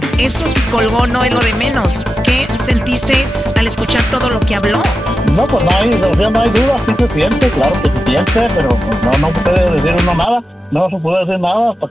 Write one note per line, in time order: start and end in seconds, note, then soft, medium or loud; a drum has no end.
0.03 snare medium
0.13 0.18 A3 medium
0.13 0.20 D4 loud
0.13 10.25 D5 medium
0.13 kick loud
0.13 cross-stick soft
0.13 closed hi-hat medium
0.13 crash loud
0.13 sub drop medium
0.24 0.31 A1 medium
0.24 0.30 E3 medium
0.24 0.31 A3 medium
0.24 closed hi-hat soft
0.35 0.42 A1 loud
0.35 0.41 E3 medium
0.35 0.42 A3 loud
0.35 open hi-hat loud
0.45 0.53 A1 medium
0.45 0.52 C4 loud
0.45 0.53 E4 medium
0.45 cross-stick medium
0.45 closed hi-hat medium
0.56 0.63 E3 medium
0.56 0.68 A3 medium
0.56 kick loud
0.56 clap loud
0.56 closed hi-hat medium
0.67 0.74 A1 medium
0.67 0.73 E3 medium
0.67 0.74 A#3 medium
0.67 cross-stick soft
0.78 0.85 A1 loud
0.78 0.85 A#3 medium
0.78 0.84 C4 medium
0.78 open hi-hat medium
0.88 0.96 A1 medium
0.88 0.95 E3 medium
0.88 0.93 A3 medium
0.88 closed hi-hat medium
0.99 1.05 E3 medium
0.99 1.09 A3 medium
0.99 kick loud
0.99 cross-stick medium
0.99 closed hi-hat medium
1.10 1.17 A1 medium
1.10 1.16 E3 medium
1.10 1.17 A3 medium
1.20 1.28 A1 loud
1.20 1.28 A3 loud
1.20 1.27 C4 medium
1.20 cross-stick soft
1.20 open hi-hat loud
1.31 1.38 A2 medium
1.31 1.38 E3 medium
1.31 1.38 E4 medium
1.31 closed hi-hat medium
1.42 1.48 A#3 medium
1.42 kick loud
1.42 clap loud
1.42 closed hi-hat medium
1.53 1.60 A1 medium
1.53 1.59 E3 medium
1.53 cross-stick medium
1.53 closed hi-hat soft
1.63 1.71 A1 loud
1.63 1.71 A#3 medium
1.63 1.70 D4 medium
1.63 open hi-hat medium
1.74 1.81 A1 medium
1.74 1.80 E3 medium
1.74 cross-stick soft
1.74 closed hi-hat medium
1.85 1.95 A3 medium
1.85 1.91 C4 medium
1.85 kick loud
1.85 closed hi-hat medium
1.95 2.03 A1 medium
1.95 2.02 E3 medium
1.95 2.03 A3 medium
1.95 closed hi-hat soft
2.06 2.13 A1 loud
2.06 2.13 E3 medium
2.06 cross-stick medium
2.06 open hi-hat loud
2.17 2.24 A1 medium
2.17 2.23 A3 loud
2.17 closed hi-hat medium
2.28 2.34 E3 medium
2.28 kick loud
2.28 cross-stick soft
2.28 clap loud
2.28 closed hi-hat medium
2.38 2.46 A1 medium
2.38 2.45 E3 medium
2.38 2.46 A3 medium
2.49 2.56 A1 loud
2.49 2.55 A3 loud
2.49 2.56 A#3 medium
2.49 open hi-hat loud
2.60 2.67 A1 loud
2.60 2.66 E3 medium
2.60 cross-stick medium
2.60 closed hi-hat medium
2.70 2.77 E3 medium
2.70 2.81 A3 medium
2.70 kick loud
2.70 closed hi-hat medium
2.81 2.88 A1 medium
2.81 2.88 E3 medium
2.81 cross-stick soft
2.92 2.99 A1 loud
2.92 2.96 A3 loud
2.92 open hi-hat loud
3.03 3.10 A1 loud
3.03 3.13 A3 medium
3.03 closed hi-hat medium
3.13 3.21 E4 loud
3.13 kick loud
3.13 cross-stick medium
3.13 clap loud
3.13 closed hi-hat medium
3.24 3.31 G1 medium
3.24 closed hi-hat soft
3.35 3.42 G1 loud
3.35 cross-stick soft
3.35 open hi-hat loud
3.45 3.53 G1 medium
3.45 3.50 A#3 medium
3.45 closed hi-hat medium
3.56 3.61 A3 medium
3.56 3.63 E4 loud
3.56 kick loud
3.56 closed hi-hat medium
3.67 3.74 A1 medium
3.67 3.73 A3 medium
3.67 3.74 A3 medium
3.67 cross-stick medium
3.67 closed hi-hat soft
3.78 3.85 A1 loud
3.78 3.84 A3 medium
3.78 3.85 A3 loud
3.78 open hi-hat loud
3.88 3.96 A1 medium
3.88 3.95 D4 loud
3.88 3.96 E4 medium
3.88 cross-stick soft
3.88 closed hi-hat medium
3.99 4.11 A3 medium
3.99 kick loud
3.99 clap loud
3.99 closed hi-hat medium
4.10 4.17 A1 medium
4.10 4.16 A3 medium
4.10 4.17 A#3 medium
4.20 4.28 A1 loud
4.20 4.28 A#3 medium
4.20 4.27 D4 loud
4.20 cross-stick medium
4.20 open hi-hat loud
4.31 4.38 A1 medium
4.31 4.38 A3 medium
4.31 4.36 A3 medium
4.31 closed hi-hat medium
4.42 4.48 A3 medium
4.42 4.52 A3 medium
4.42 kick loud
4.42 cross-stick soft
4.42 closed hi-hat medium
4.53 4.60 A1 medium
4.53 4.60 A3 medium
4.53 4.59 A3 medium
4.63 4.71 A1 loud
4.63 4.71 A3 loud
4.63 4.70 D4 medium
4.63 open hi-hat loud
4.74 4.81 A2 medium
4.74 4.80 A3 medium
4.74 4.81 E4 medium
4.74 cross-stick medium
4.74 closed hi-hat medium
4.85 4.91 C4 medium
4.85 kick loud
4.85 clap loud
4.85 closed hi-hat medium
4.95 5.03 A1 medium
4.95 5.02 A3 medium
4.95 cross-stick soft
4.95 closed hi-hat soft
5.06 5.13 A1 loud
5.06 5.13 A#3 medium
5.06 5.13 E4 medium
5.06 open hi-hat loud
5.17 5.24 A1 medium
5.17 5.23 A3 medium
5.17 closed hi-hat medium
5.28 5.38 A3 medium
5.28 5.34 D4 loud
5.28 kick loud
5.28 cross-stick medium
5.28 closed hi-hat medium
5.38 5.46 A1 medium
5.38 5.46 A3 medium
5.38 5.45 A3 medium
5.38 closed hi-hat soft
5.49 5.56 A1 loud
5.49 5.55 A3 medium
5.49 cross-stick soft
5.49 open hi-hat loud
5.60 5.67 A1 medium
5.60 5.66 C4 loud
5.60 closed hi-hat soft
5.70 5.77 A3 medium
5.70 kick loud
5.70 clap loud
5.70 closed hi-hat medium
5.81 5.88 A1 medium
5.81 5.88 A3 medium
5.81 cross-stick medium
5.92 5.99 A1 loud
5.92 5.99 A#3 medium
5.92 5.98 D4 medium
5.92 open hi-hat loud
6.03 6.10 A1 medium
6.03 6.09 A3 medium
6.03 cross-stick soft
6.03 closed hi-hat medium
6.13 6.20 A3 medium
6.13 6.24 A3 medium
6.13 kick loud
6.13 closed hi-hat medium
6.24 6.31 A1 medium
6.24 6.30 A3 medium
6.24 closed hi-hat soft
6.35 6.42 A1 loud
6.35 6.39 A3 loud
6.35 cross-stick medium
6.35 open hi-hat loud
6.45 6.53 A1 medium
6.45 6.56 A3 medium
6.45 closed hi-hat soft
6.56 6.63 E4 loud
6.56 kick loud
6.56 cross-stick soft
6.56 clap loud
6.56 closed hi-hat medium
6.67 6.74 A1 medium
6.67 closed hi-hat soft
6.78 6.85 A1 loud
6.78 open hi-hat loud
6.88 6.96 A2 medium
6.88 6.93 A#3 medium
6.88 cross-stick medium
6.88 closed hi-hat soft
6.99 7.03 G3 medium
6.99 7.05 D4 loud
6.99 kick loud
6.99 cross-stick soft
6.99 closed hi-hat medium
7.10 7.17 G1 medium
7.10 7.17 G3 medium
7.10 7.16 G3 medium
7.10 closed hi-hat soft
7.20 7.28 G1 loud
7.20 7.28 G3 loud
7.20 7.27 G3 medium
7.20 open hi-hat loud
7.31 7.38 G1 medium
7.31 7.38 D4 medium
7.31 7.38 D4 loud
7.31 cross-stick medium
7.31 closed hi-hat soft
7.42 7.48 G3 medium
7.42 7.54 G4 medium
7.42 kick loud
7.42 clap loud
7.42 closed hi-hat medium
7.53 7.60 G1 medium
7.53 7.59 G3 medium
7.53 7.60 A3 medium
7.53 cross-stick soft
7.63 7.71 G1 loud
7.63 7.71 A3 medium
7.63 7.70 D4 loud
7.63 open hi-hat medium
7.74 7.81 G1 medium
7.74 7.78 G3 medium
7.74 7.80 G3 medium
7.74 closed hi-hat medium
7.85 7.95 G3 medium
7.85 7.91 G3 medium
7.85 kick loud
7.85 cross-stick medium
7.85 closed hi-hat medium
7.95 8.03 G1 medium
7.95 8.03 G3 medium
7.95 8.02 G3 medium
8.06 8.13 G1 loud
8.06 8.13 G3 loud
8.06 8.13 C#4 medium
8.06 cross-stick soft
8.06 open hi-hat loud
8.17 8.24 G2 medium
8.17 8.23 G3 medium
8.17 8.24 D4 medium
8.17 closed hi-hat medium
8.28 8.34 B3 medium
8.28 kick loud
8.28 clap loud
8.28 closed hi-hat medium
8.38 8.46 G1 medium
8.38 8.45 G3 medium
8.38 cross-stick medium
8.38 closed hi-hat soft
8.49 8.56 G1 loud
8.49 8.56 A3 medium
8.49 8.56 D4 medium
8.49 open hi-hat loud
8.60 8.67 G1 medium
8.60 8.66 G3 medium
8.60 cross-stick soft
8.60 closed hi-hat medium
8.70 8.81 G3 medium
8.70 8.77 D4 medium
8.70 kick loud
8.70 closed hi-hat medium
8.81 8.88 G1 medium
8.81 8.88 G3 medium
8.81 closed hi-hat soft
8.92 8.99 G1 loud
8.92 8.98 G3 medium
8.92 cross-stick medium
8.92 open hi-hat loud
9.03 9.10 G1 medium
9.03 9.09 B3 loud
9.03 closed hi-hat medium
9.13 9.20 G3 medium
9.13 kick loud
9.13 cross-stick soft
9.13 clap loud
9.13 closed hi-hat medium
9.24 9.31 G1 medium
9.24 9.31 G3 medium
9.24 9.30 G3 medium
9.35 9.42 G1 loud
9.35 9.42 A3 medium
9.35 9.41 A3 loud
9.35 open hi-hat medium
9.45 9.53 G1 medium
9.45 9.52 G3 medium
9.45 cross-stick medium
9.45 closed hi-hat medium
9.56 9.66 G3 medium
9.56 9.63 G3 medium
9.56 kick loud
9.56 closed hi-hat medium
9.67 9.74 G1 medium
9.67 9.73 G3 medium
9.67 cross-stick soft
9.78 9.85 G1 loud
9.78 9.82 G3 loud
9.78 open hi-hat loud
9.88 9.96 G1 medium
9.88 9.99 G3 medium
9.88 closed hi-hat medium
9.99 10.06 D4 loud
9.99 kick loud
9.99 cross-stick medium
9.99 clap loud
9.99 closed hi-hat medium
10.10 10.17 D1 medium
10.10 closed hi-hat soft
10.10 zap medium
10.20 10.25 D1 loud
10.20 cross-stick soft
10.20 open hi-hat medium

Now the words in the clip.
Eso sí colgó no es lo de menos. ¿Qué sentiste al escuchar todo lo que habló? No, pues no hay, o sea, no hay duda, sí se siente, claro que se siente, pero pues, no, no puede decir uno nada, no se puede decir nada hasta